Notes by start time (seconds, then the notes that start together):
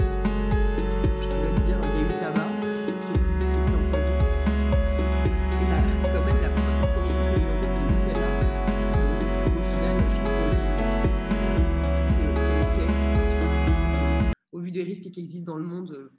Already playing: F#1 F#3 G#3 C#4 G#4 A4
0.00 F#4
0.13 closed hi-hat
0.25 G#3, closed hi-hat
0.39 closed hi-hat
0.51 G#4, kick, closed hi-hat
0.65 closed hi-hat
0.78 F#3, closed hi-hat
0.91 closed hi-hat
1.04 F#3, kick, closed hi-hat
1.18 closed hi-hat
1.30 C#4, closed hi-hat
1.44 closed hi-hat
1.57 G#3, kick, closed hi-hat
1.70 closed hi-hat
1.83 G#4, closed hi-hat
1.96 closed hi-hat
2.09 F#4, closed hi-hat
2.23 closed hi-hat
2.36 G#3, closed hi-hat
2.49 closed hi-hat
2.62 G#4, closed hi-hat
2.75 closed hi-hat
2.88 F#3, closed hi-hat
3.02 closed hi-hat
3.15 C#2 F#3, kick, closed hi-hat
3.28 B3 G#4, closed hi-hat
3.38 E4 F#4, closed hi-hat
3.54 closed hi-hat
3.67 G#3, kick, closed hi-hat
3.81 closed hi-hat
3.93 C#5, closed hi-hat
4.07 closed hi-hat
4.20 G#4, kick, closed hi-hat
4.33 closed hi-hat
4.46 G#3, closed hi-hat
4.60 closed hi-hat
4.72 C#5, kick, closed hi-hat
4.86 closed hi-hat
4.99 F#3, closed hi-hat
5.12 closed hi-hat
5.25 F#3, kick, closed hi-hat
5.39 closed hi-hat
5.52 F#4, closed hi-hat
5.65 closed hi-hat
5.78 G#3, kick, closed hi-hat
5.92 closed hi-hat
6.04 C#5, closed hi-hat
6.18 closed hi-hat
6.30 G#4, kick, closed hi-hat
6.44 closed hi-hat
6.57 G#3, closed hi-hat
6.70 closed hi-hat
6.83 C#5, kick, closed hi-hat
6.97 closed hi-hat
7.10 F#3, closed hi-hat
7.23 closed hi-hat
7.36 F#1 F#3, kick, closed hi-hat
7.50 closed hi-hat
7.63 C#4, closed hi-hat
7.76 closed hi-hat
7.89 G#3, kick, closed hi-hat
8.03 closed hi-hat
8.15 G#4, closed hi-hat
8.29 closed hi-hat
8.41 F#4, kick, closed hi-hat
8.55 closed hi-hat
8.67 G#3, closed hi-hat
8.82 closed hi-hat
8.94 G#4, kick, closed hi-hat
9.08 closed hi-hat
9.20 F#3, closed hi-hat
9.34 closed hi-hat
9.47 F#3, kick, closed hi-hat
9.60 closed hi-hat
9.73 C#4, closed hi-hat
9.87 closed hi-hat
9.99 G#3, kick, closed hi-hat
10.13 closed hi-hat
10.25 G#4, closed hi-hat
10.40 closed hi-hat
10.52 F#4, kick, closed hi-hat
10.66 closed hi-hat
10.78 A3, closed hi-hat
10.92 closed hi-hat
11.04 F#3, kick, closed hi-hat
11.18 closed hi-hat
11.31 G#3, closed hi-hat
11.44 closed hi-hat
11.57 C#2 E3, kick, closed hi-hat
11.71 closed hi-hat
11.83 C#4, closed hi-hat
11.97 closed hi-hat
12.10 G#3, kick, closed hi-hat
12.23 closed hi-hat
12.36 G#4, closed hi-hat
12.42 G#4
12.50 closed hi-hat
12.62 E4, kick, closed hi-hat
12.76 closed hi-hat
12.88 G#3, closed hi-hat
13.03 closed hi-hat
13.15 G#4, kick, closed hi-hat
13.29 closed hi-hat
13.41 E3, closed hi-hat
13.55 closed hi-hat
13.67 E3, kick, closed hi-hat
13.81 closed hi-hat
13.93 C#4, closed hi-hat
14.08 closed hi-hat
14.20 G#3, kick, closed hi-hat